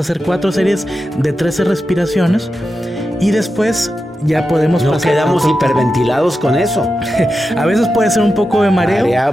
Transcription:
0.20 2.23 D3 soft
0.54 1.88 A3 soft
0.89 2.23 F#4 soft
1.58 2.25 A4 soft
2.26 4.32 A#2 medium
2.62 3.97 F3 soft
2.96 4.32 D4 medium
3.67 4.34 F4 soft
4.36 6.42 D3 medium
4.36 5.02 F#5 medium
4.71 5.41 F#4 soft
5.06 6.41 A4 soft
5.06 5.39 A5 medium
5.41 6.09 F#4 soft
5.41 5.73 B5 medium
5.76 6.43 A3 soft
5.76 6.48 A5 medium
6.11 6.44 F#4 soft
6.45 8.48 A#2 medium
6.45 7.10 F5 medium
6.81 7.48 A#3 soft
7.13 8.49 D4 soft
7.13 7.85 E5 medium
7.50 8.18 A#3 medium
7.83 8.51 F3 soft
7.83 8.31 F5 medium
8.19 8.52 A#3 soft
8.52 9.19 G2 medium
8.52 9.19 G5 medium
8.86 9.19 G3 soft

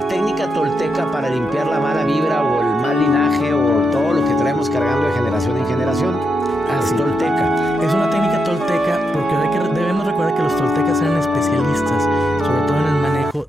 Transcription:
0.00 2.82 E3 medium
0.00 4.73 A3 medium
0.00 0.93 C#4 medium
0.00 2.97 C#4 medium
0.00 1.21 E4 medium
0.00 0.11 F#4 medium
0.00 0.41 F#4 medium
0.00 10.46 F#4 medium
0.00 0.39 G#4 medium
0.00 2.82 G#5 medium
0.11 2.03 F#4 medium
0.39 1.48 G#4 medium
0.39 0.66 G#4 medium
0.67 1.25 A4 medium
0.93 2.91 C#4 medium
1.21 1.76 E4 medium
1.21 1.52 B4 medium
1.49 2.30 G#4 medium
1.49 2.61 C#5 medium
1.76 3.67 E4 medium
2.03 3.12 F#4 medium
2.31 3.46 G#4 medium
2.59 3.42 F#4 medium
2.84 6.64 F#2 medium
2.84 6.64 D3 medium
2.84 6.36 D4 loud
2.84 4.76 D4 medium
3.12 3.94 F#4 medium
3.40 4.28 A4 medium
3.40 3.97 D5 medium
3.67 5.59 E4 medium
3.95 5.03 F#4 medium
3.95 4.51 C#5 medium
4.22 5.37 G#4 medium
4.76 6.67 B3 medium
4.76 6.75 D4 medium
4.76 5.34 B4 medium
5.03 5.86 F#4 medium
5.31 6.20 A4 medium
5.31 6.41 A4 medium
5.59 6.95 E4 medium
5.87 7.77 F#4 medium
6.14 7.23 G#4 medium
6.42 7.25 A4 medium
6.67 10.46 E3 medium
6.67 10.47 A3 medium
6.67 8.60 C#4 medium
6.67 10.61 E4 medium
6.67 10.46 G#5 medium
6.96 7.50 E4 medium
7.23 8.05 G#4 medium
7.23 7.78 F#5 medium
7.51 8.87 E4 medium
7.78 9.69 F#4 medium
7.78 8.56 E5 loud
8.05 9.14 G#4 medium
8.60 10.57 C#4 medium
8.60 9.17 D5 medium
8.87 9.41 E4 medium
9.14 9.96 G#4 medium
9.14 9.97 C#5 medium
9.41 11.31 E4 medium
9.69 10.78 F#4 medium
9.96 11.11 G#4 medium
10.25 11.07 F#4 medium
10.50 13.31 F#2 medium
10.50 13.31 D3 medium
10.50 13.31 A3 medium
10.50 13.31 D4 medium
10.50 12.40 D4 medium
10.50 13.31 F#4 medium
10.78 11.58 F#4 medium
11.05 11.92 A4 medium
11.05 11.61 D5 medium
11.32 13.22 E4 medium
11.59 12.67 F#4 medium
11.59 12.42 B4 loud
11.86 13.01 G#4 medium
12.40 13.31 D4 medium
12.40 13.31 A4 medium
12.68 13.31 F#4 medium
12.95 13.31 A4 medium
13.22 13.31 E4 medium

